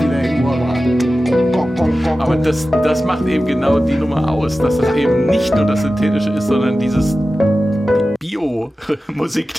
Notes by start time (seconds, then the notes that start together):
Already playing: E2 B2 F#3 B3 F#4 E5
0.37 B2
0.85 B3 F#4
1.32 F#3 B4
1.80 D#2
2.27 D#3
2.73 B3 A4 D#5
3.21 F#3
3.66 D#2 C#5
4.15 D#3
4.60 B3 A4 B4
4.83 A4
5.05 F#3 B4
5.29 C#5
5.52 G#2 D#5
6.00 G#3
6.48 B3 G#4
6.95 D#3
7.40 G#2 C#5
7.88 G#3 B4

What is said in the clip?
wieder hin, wo er war. Aber das, das macht eben genau die Nummer aus, dass das Ja. eben nicht nur das Synthetische ist, sondern dieses Bi- Bio-Musik